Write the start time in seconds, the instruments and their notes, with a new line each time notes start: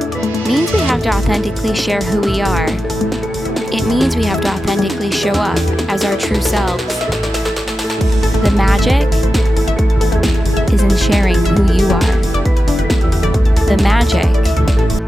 0.01 analog synth pad A2 E3 D4 A4, synth arpeggio sound D4, closed hi-hat, reverse cymbal
0.12 synth arpeggio sound D5, closed hi-hat
0.23 analog synth pad A2 E3 D4 A4, synth arpeggio sound A3, closed hi-hat
0.34 synth arpeggio sound A3, closed hi-hat
0.45 analog synth pad A2 E3 D4 A4, synth arpeggio sound A5, closed hi-hat
0.56 synth arpeggio sound E4, closed hi-hat
0.67 analog synth pad A2 E3 D4 A4, synth arpeggio sound D5, closed hi-hat
0.78 synth arpeggio sound E5, closed hi-hat
0.90 analog synth pad C3 E3 A3 E4, synth arpeggio sound A3, kick, snare, closed hi-hat, riser
1.01 synth arpeggio sound A5, closed hi-hat
1.12 analog synth bass A1, analog synth pad C3 E3 A3 E4, synth arpeggio sound A4, open hi-hat
1.23 analog synth bass A1, synth arpeggio sound A3, closed hi-hat
1.34 analog synth pad C3 E3 A3 E4, synth arpeggio sound C4, kick, snare, closed hi-hat
1.45 synth arpeggio sound A4, closed hi-hat
1.56 analog synth bass A1, analog synth pad C3 E3 A3 E4, open hi-hat
1.68 analog synth bass A1, synth arpeggio sound E5, closed hi-hat
1.79 analog synth pad C3 E3 A3 E4, synth arpeggio sound C4, kick, snare, closed hi-hat
1.90 synth arpeggio sound C5, closed hi-hat
2.01 analog synth bass A1, analog synth pad C3 E3 A3 E4, synth arpeggio sound E4, open hi-hat
2.12 analog synth bass A1, synth arpeggio sound C5, closed hi-hat
2.23 analog synth pad C3 E3 A3 E4, synth arpeggio sound C4, kick, snare, closed hi-hat
2.34 synth arpeggio sound A4, closed hi-hat
2.45 analog synth bass A1, analog synth pad C3 E3 A3 E4, synth arpeggio sound A4, open hi-hat
2.56 analog synth bass A1, synth arpeggio sound E5, closed hi-hat
2.67 analog synth pad C3 E3 G3 E4, synth arpeggio sound A3, kick, snare, closed hi-hat
2.79 synth arpeggio sound A5, closed hi-hat
2.90 analog synth bass A1, analog synth pad C3 E3 G3 E4, synth arpeggio sound A4, open hi-hat
3.01 analog synth bass A1, synth arpeggio sound A3, closed hi-hat
3.12 analog synth pad C3 E3 G3 E4, synth arpeggio sound C4, kick, snare, closed hi-hat
3.23 synth arpeggio sound A4, closed hi-hat
3.34 analog synth bass A1, analog synth pad C3 E3 G3 E4, open hi-hat
3.45 analog synth bass A1, synth arpeggio sound E5, closed hi-hat
3.56 analog synth pad C3 E3 G3 E4, synth arpeggio sound C4, kick, snare, closed hi-hat
3.68 synth arpeggio sound C5, closed hi-hat
3.79 analog synth bass A1, analog synth pad C3 E3 G3 E4, synth arpeggio sound E4, open hi-hat
3.90 analog synth bass A1, synth arpeggio sound C5, closed hi-hat
4.01 analog synth pad C3 E3 G3 E4, synth arpeggio sound C4, kick, snare, closed hi-hat
4.12 synth arpeggio sound A4, closed hi-hat
4.23 analog synth bass A1, analog synth pad C3 E3 G3 E4, synth arpeggio sound A4, open hi-hat
4.34 analog synth bass A1, synth arpeggio sound E5, closed hi-hat
4.45 analog synth pad D3 G3 B3 G4, synth arpeggio sound G3, kick, snare, closed hi-hat
4.56 synth arpeggio sound G5, closed hi-hat
4.67 analog synth bass G1, analog synth pad D3 G3 B3 G4, synth arpeggio sound G4, snare, open hi-hat
4.79 analog synth bass G1, synth arpeggio sound G3, closed hi-hat
4.90 analog synth pad D3 G3 B3 G4, synth arpeggio sound B3, kick, snare, closed hi-hat
5.01 synth arpeggio sound G4, closed hi-hat
5.12 analog synth bass G1, analog synth pad D3 G3 B3 G4, snare, open hi-hat
5.23 analog synth bass G1, synth arpeggio sound D5, closed hi-hat
5.34 analog synth pad D3 G3 B3 G4, synth arpeggio sound B3, kick, snare, closed hi-hat
5.45 synth arpeggio sound B4, closed hi-hat
5.56 analog synth bass G1, analog synth pad D3 G3 B3 G4, synth arpeggio sound D4, snare, open hi-hat
5.68 analog synth bass G1, synth arpeggio sound B4, closed hi-hat
5.78 analog synth pad D3 G3 B3 G4, synth arpeggio sound B3, kick, snare, closed hi-hat
5.90 synth arpeggio sound G4, closed hi-hat
6.01 analog synth bass G1, analog synth pad D3 G3 B3 G4, synth arpeggio sound G4, snare, open hi-hat
6.12 analog synth bass G1, synth arpeggio sound D5, closed hi-hat
6.23 analog synth pad D3 E3 A3 E4, synth arpeggio sound A3, kick, snare, closed hi-hat, noise sweep
6.34 synth arpeggio sound A5, snare, closed hi-hat
6.45 analog synth bass D2, analog synth pad D3 E3 A3 E4, synth arpeggio sound A4, snare, open hi-hat
6.56 analog synth bass D2, synth arpeggio sound A3, snare, closed hi-hat
6.67 analog synth pad D3 E3 A3 E4, synth arpeggio sound D4, kick, snare, closed hi-hat
6.79 synth arpeggio sound A4, snare, closed hi-hat
6.90 analog synth bass D2, analog synth pad D3 E3 A3 E4, snare, open hi-hat
7.01 analog synth bass D2, synth arpeggio sound E5, snare, closed hi-hat
7.12 analog synth pad D3 E3 A3 E4, synth arpeggio sound D4, kick, snare, closed hi-hat
7.23 synth arpeggio sound D5, snare, closed hi-hat
7.34 analog synth bass D2, analog synth pad D3 E3 A3 E4, synth arpeggio sound E5, snare, open hi-hat
7.45 analog synth bass D2, synth arpeggio sound A4, snare, closed hi-hat
7.56 analog synth pad D3 E3 A3 E4, synth arpeggio sound D5, kick, snare, closed hi-hat
7.68 synth arpeggio sound A4, snare, closed hi-hat
7.79 analog synth bass D2, analog synth pad D3 E3 A3 E4, synth arpeggio sound A3, snare, open hi-hat
7.90 analog synth bass D2, synth arpeggio sound A5, snare, closed hi-hat
8.01 analog synth pad C3 E3 A3 E4, synth arpeggio sound A3, kick, closed hi-hat, crash, impact
8.12 synth arpeggio sound A5, closed hi-hat
8.23 analog synth bass A1, analog synth pad C3 E3 A3 E4, synth arpeggio sound A4, open hi-hat
8.34 analog synth bass A1, synth arpeggio sound A3, closed hi-hat
8.45 analog synth pad C3 E3 A3 E4, synth arpeggio sound C4, kick, snare, closed hi-hat
8.56 synth arpeggio sound A4, closed hi-hat
8.68 analog synth bass A1, analog synth pad C3 E3 A3 E4, open hi-hat
8.79 analog synth bass A1, synth arpeggio sound E5, closed hi-hat
8.90 analog synth pad C3 E3 A3 E4, synth arpeggio sound C4, kick, closed hi-hat
9.01 synth arpeggio sound C5, closed hi-hat
9.12 analog synth bass A1, analog synth pad C3 E3 A3 E4, synth arpeggio sound E4, open hi-hat
9.23 analog synth bass A1, synth arpeggio sound C5, closed hi-hat
9.34 analog synth pad C3 E3 A3 E4, synth arpeggio sound C4, kick, snare, closed hi-hat
9.45 synth arpeggio sound A4, closed hi-hat
9.56 analog synth bass A1, analog synth pad C3 E3 A3 E4, synth arpeggio sound A4, open hi-hat
9.68 analog synth bass A1, synth arpeggio sound E5, closed hi-hat
9.79 analog synth pad C3 E3 A3 E4, synth arpeggio sound A3, kick, closed hi-hat
9.90 synth arpeggio sound A5, closed hi-hat
10.01 analog synth bass A1, analog synth pad C3 E3 A3 E4, synth arpeggio sound A4, open hi-hat
10.12 analog synth bass A1, synth arpeggio sound A3, closed hi-hat
10.23 analog synth pad C3 E3 A3 E4, synth arpeggio sound C4, kick, snare, closed hi-hat
10.34 synth arpeggio sound A4, closed hi-hat
10.45 analog synth bass A1, analog synth pad C3 E3 A3 E4, open hi-hat
10.57 analog synth bass A1, synth arpeggio sound E5, closed hi-hat
10.67 analog synth pad C3 E3 A3 E4, synth arpeggio sound C4, kick, closed hi-hat
10.79 synth arpeggio sound C5, closed hi-hat
10.90 analog synth bass A1, analog synth pad C3 E3 A3 E4, synth arpeggio sound E4, open hi-hat
11.01 analog synth bass A1, synth arpeggio sound C5, closed hi-hat
11.12 analog synth pad C3 E3 A3 E4, synth arpeggio sound C4, kick, snare, closed hi-hat
11.23 synth arpeggio sound A4, closed hi-hat
11.34 analog synth bass A1, analog synth pad C3 E3 A3 E4, synth arpeggio sound A4, open hi-hat
11.45 analog synth bass A1, synth arpeggio sound E5, closed hi-hat
11.56 analog synth pad D3 G3 B3 G4, synth arpeggio sound G3, kick, closed hi-hat
11.68 synth arpeggio sound G5, closed hi-hat
11.79 analog synth bass G1, analog synth pad D3 G3 B3 G4, synth arpeggio sound G4, open hi-hat
11.90 analog synth bass G1, synth arpeggio sound G3, closed hi-hat
12.01 analog synth pad D3 G3 B3 G4, synth arpeggio sound B3, kick, snare, closed hi-hat
12.12 synth arpeggio sound G4, closed hi-hat
12.23 analog synth bass G1, analog synth pad D3 G3 B3 G4, open hi-hat
12.34 analog synth bass G1, synth arpeggio sound D5, closed hi-hat
12.45 analog synth pad D3 G3 B3 G4, synth arpeggio sound B3, kick, closed hi-hat
12.56 synth arpeggio sound B4, closed hi-hat
12.68 analog synth bass G1, analog synth pad D3 G3 B3 G4, synth arpeggio sound D4, open hi-hat
12.79 analog synth bass G1, synth arpeggio sound B4, closed hi-hat
12.90 analog synth pad D3 G3 B3 G4, synth arpeggio sound B3, kick, snare, closed hi-hat
13.01 synth arpeggio sound G4, closed hi-hat
13.12 analog synth bass G1, analog synth pad D3 G3 B3 G4, synth arpeggio sound G4, open hi-hat
13.23 analog synth bass G1, synth arpeggio sound D5, closed hi-hat
13.34 analog synth pad D3 E3 A3 E4, synth arpeggio sound A3, kick, closed hi-hat
13.45 synth arpeggio sound A5, closed hi-hat
13.56 analog synth bass D2, analog synth pad D3 E3 A3 E4, synth arpeggio sound A4, open hi-hat
13.68 analog synth bass D2, synth arpeggio sound A3, closed hi-hat
13.79 analog synth pad D3 E3 A3 E4, synth arpeggio sound D4, kick, snare, closed hi-hat
13.90 synth arpeggio sound A4, closed hi-hat
14.01 analog synth bass D2, analog synth pad D3 E3 A3 E4, snare, open hi-hat
14.12 analog synth bass D2, synth arpeggio sound E5, closed hi-hat
14.23 analog synth pad D3 E3 A3 E4, synth arpeggio sound D4, kick, closed hi-hat
14.34 synth arpeggio sound D5, closed hi-hat
14.45 analog synth bass D2, analog synth pad D3 E3 A3 E4, synth arpeggio sound E5, open hi-hat
14.57 analog synth bass D2, synth arpeggio sound A4, closed hi-hat
14.67 analog synth pad D3 E3 A3 E4, synth arpeggio sound D5, kick, snare, closed hi-hat
14.79 synth arpeggio sound A4, closed hi-hat
14.90 analog synth bass D1, analog synth pad D3 E3 A3 E4, synth arpeggio sound A3, open hi-hat